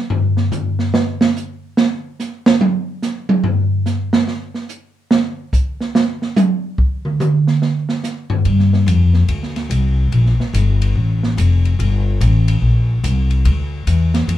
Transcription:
0.10 floor tom
0.37 snare
0.52 floor tom, hi-hat pedal
0.79 snare
0.94 snare
1.21 snare
1.36 hi-hat pedal
1.77 snare
2.20 snare, hi-hat pedal
2.46 snare
2.61 high tom
3.02 snare, hi-hat pedal
3.29 high tom
3.44 floor tom
3.86 snare, hi-hat pedal
4.13 snare
4.28 snare
4.54 snare
4.69 hi-hat pedal
5.11 snare
5.53 kick, hi-hat pedal
5.80 snare
5.95 snare
6.22 snare
6.37 hi-hat pedal, high tom
6.78 kick
7.05 mid tom
7.20 hi-hat pedal, mid tom
7.47 snare
7.62 snare
7.89 snare
8.04 snare, hi-hat pedal
8.30 floor tom
8.45 upright bass G2, ride
8.59 snare
8.73 snare
8.86 upright bass F2, hi-hat pedal, ride
9.13 snare
9.28 upright bass D2, ride
9.43 snare
9.56 snare, ride
9.70 upright bass C2, hi-hat pedal, ride
10.12 upright bass A#1, ride
10.26 snare
10.39 muted upright bass stroke, snare
10.53 upright bass G1, hi-hat pedal, ride
10.82 ride
10.95 upright bass A1
11.23 snare
11.37 upright bass F1, hi-hat pedal, ride
11.65 ride
11.79 upright bass G1, ride
12.21 upright bass A1, hi-hat pedal, ride
12.48 ride
12.62 upright bass A#1
13.03 upright bass C2, hi-hat pedal, ride
13.31 ride
13.45 upright bass D2, ride
13.87 upright bass E2, hi-hat pedal, ride
14.14 snare, ride
14.27 upright bass F2, ride

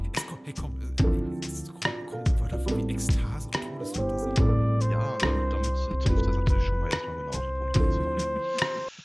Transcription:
Already playing: felt piano G3 C4 E4 F4 A4
0.15 finger snap, cross-stick, closed hi-hat
0.56 upright bass C2, shaker
0.98 upright bass D2, felt piano E3 C4 D4, kick, closed hi-hat
1.02 felt piano F3 E4 A4
1.43 closed hi-hat, shaker
1.82 felt piano D5, finger snap, cross-stick, closed hi-hat
1.86 felt piano F4
2.12 felt piano A4 F5
2.26 kick, shaker
2.52 upright bass C2, felt piano F4 D5
2.66 upright bass A1, felt piano G3 B3 C4, closed hi-hat
2.70 felt piano E4 A4
3.09 kick, closed hi-hat, shaker
3.53 felt piano B3 G4, flugelhorn E4, finger snap, cross-stick, closed hi-hat
3.80 felt piano D4 B4
3.94 upright bass G1, flugelhorn G4, felt piano C5, shaker
3.98 felt piano E4
4.22 felt piano C4 A4
4.36 upright bass A1, felt piano G3 A3, flugelhorn D5, kick, closed hi-hat
4.40 felt piano C4 E4 G#4
4.48 felt piano A4
4.81 flugelhorn C5, shaker
5.20 upright bass C2, felt piano G3 C4 D4, finger snap, cross-stick, closed hi-hat
5.24 felt piano E4 A4
5.31 felt piano A#4
5.63 shaker
5.91 upright bass C2
6.05 upright bass F1, felt piano G3 C4 E4, flugelhorn B4, kick, closed hi-hat
6.09 felt piano F4 G4
6.17 felt piano A4
6.47 flugelhorn B4, kick, shaker
6.91 finger snap, cross-stick, closed hi-hat
7.32 upright bass C2, flugelhorn C5, shaker
7.74 upright bass D2, felt piano F3 C4 D4, kick, closed hi-hat
7.78 felt piano E4 A4
8.19 shaker
8.58 finger snap, cross-stick, closed hi-hat

